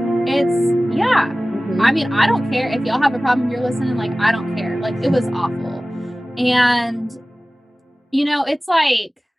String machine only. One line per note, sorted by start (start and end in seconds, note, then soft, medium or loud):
0.00 0.72 A#3 medium
0.00 0.72 C4 medium
0.00 0.71 F4 medium
0.75 3.51 A3 medium
0.75 3.51 C#4 medium
0.75 3.51 E4 medium
3.54 6.95 A3 medium
3.54 6.95 C4 medium
3.54 6.95 F4 medium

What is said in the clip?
It's yeah. Mhm. I mean, I don't care if y'all have a problem. You're listening. Like, I don't care. Like, it was awful. And, you know, it's like,